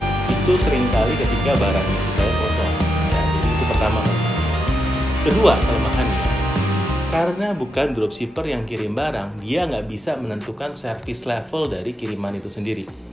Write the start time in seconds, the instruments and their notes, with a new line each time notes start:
Already playing: overdriven electric guitar G2 D3, distorted electric guitar D3 G3 A#3 D4, clean electric guitar G3 A#3, violin G5
0.00 fingered electric bass G1, overdriven electric guitar G3 A#3 D4, clean electric guitar F4
0.14 distorted electric guitar G3 A#3 D4
0.29 fingered electric bass G1, overdriven electric guitar G2 D3 G3 A#3 D4, clean electric guitar A#4 D5, violin D5, snare, crash
0.46 snare
0.60 fingered electric bass G1, overdriven electric guitar D3 G3 A#3 D4, clean electric guitar G4, kick
0.76 overdriven electric guitar G3 A#3 D4, muted distorted electric guitar stroke
0.93 fingered electric bass G1, clean electric guitar A#3, violin F5, kick, crash
1.07 overdriven electric guitar G3 A#3 D4
1.23 fingered electric bass G1, overdriven electric guitar D3 G3 A#3 D4, clean electric guitar F4 A#4, violin F5, kick
1.39 overdriven electric guitar G3 A#3 D4, muted distorted electric guitar stroke
1.54 fingered electric bass D2, overdriven electric guitar G2 D3 G3 A#3 D4, clean electric guitar A#3, violin D5, snare, crash
1.86 fingered electric bass G1, overdriven electric guitar D3 G3 A#3 D4, clean electric guitar F4 C5, snare
2.02 overdriven electric guitar G3 A#3 D4
2.17 fingered electric bass D#2, overdriven electric guitar D#3 G3 A#3 D#4, clean electric guitar D#3, violin D#5, kick, crash
2.33 overdriven electric guitar G3 A#3 D#4
2.48 fingered electric bass D#2, overdriven electric guitar D#3 G3 A#3 D#4, clean electric guitar D#4
2.65 distorted electric guitar G3 A#3 D#4, violin F5
2.79 fingered electric bass D#2, overdriven electric guitar D#3 G3 A#3 D#4, clean electric guitar A#4 D#5, violin G5, snare, crash
3.10 fingered electric bass D#2, overdriven electric guitar D#3 G3 A#3 D#4, clean electric guitar G4, violin A#5, kick
3.26 overdriven electric guitar G3 A#3 D#4, muted distorted electric guitar stroke
3.43 fingered electric bass D#2, clean electric guitar A#3, violin A5, kick, crash
3.57 overdriven electric guitar A#3 D#4
3.61 overdriven electric guitar G3
3.72 fingered electric bass D#2, overdriven electric guitar D#3 G3 A#3 D#4, clean electric guitar D#4 A#4, kick
3.89 overdriven electric guitar G3 A#3 D#4, violin G5, muted distorted electric guitar stroke
4.04 fingered electric bass A#2, overdriven electric guitar D#3 G3 A#3 D#4, clean electric guitar A#3, violin F5, snare, crash
4.35 fingered electric bass D#2, overdriven electric guitar D#3 G3 A#3 D#4, clean electric guitar D#4 C5
4.50 overdriven electric guitar G3 A#3 D#4, violin D#5
4.67 fingered electric bass C2, overdriven electric guitar C3 G3 C4 D#4, clean electric guitar C3, kick, crash
4.82 overdriven electric guitar G3 C4 D#4
4.98 fingered electric bass C2, overdriven electric guitar C3 G3 C4 D#4, clean electric guitar D#4
5.15 distorted electric guitar G3 C4 D#4, violin D5
5.30 fingered electric bass C2, overdriven electric guitar C3 G3 C4 D#4, clean electric guitar A#4 D5, violin D5, snare, crash
5.47 snare
5.61 fingered electric bass C2, overdriven electric guitar C3 G3 C4 D#4, clean electric guitar G4, kick
5.77 overdriven electric guitar G3 C4 D#4, muted distorted electric guitar stroke
5.93 fingered electric bass C2, clean electric guitar C4, violin G5, kick, crash
6.09 overdriven electric guitar G3 C4 D#4
6.24 fingered electric bass C2, overdriven electric guitar C3 G3 C4, clean electric guitar D#4 A#4, kick
6.29 overdriven electric guitar D#4
6.41 overdriven electric guitar G3 C4 D#4, muted distorted electric guitar stroke
6.56 fingered electric bass G2, overdriven electric guitar C3 G3 C4, clean electric guitar C4, snare, crash
6.60 overdriven electric guitar D#4
6.87 fingered electric bass C2, overdriven electric guitar C3 G3 C4, clean electric guitar D#4 C5
6.92 overdriven electric guitar D#4
7.04 overdriven electric guitar G3 C4 D#4
7.19 clean electric guitar G3
7.50 clean electric guitar A#3
7.82 clean electric guitar G4
8.14 clean electric guitar D5
8.46 clean electric guitar F4
8.78 clean electric guitar D5
9.10 clean electric guitar G4
9.42 clean electric guitar D5
9.73 clean electric guitar G3
10.05 clean electric guitar A#3
10.37 clean electric guitar G4
10.69 clean electric guitar D5
11.00 clean electric guitar F4
11.32 clean electric guitar D5
11.64 clean electric guitar G4
11.96 clean electric guitar D5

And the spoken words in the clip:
itu sering kali ketika barangnya supplier kosong. Ya, jadi itu pertama kelemahannya. Kedua kelemahannya, karena bukan dropshipper yang kirim barang, dia nggak bisa menentukan service level dari kiriman itu sendiri.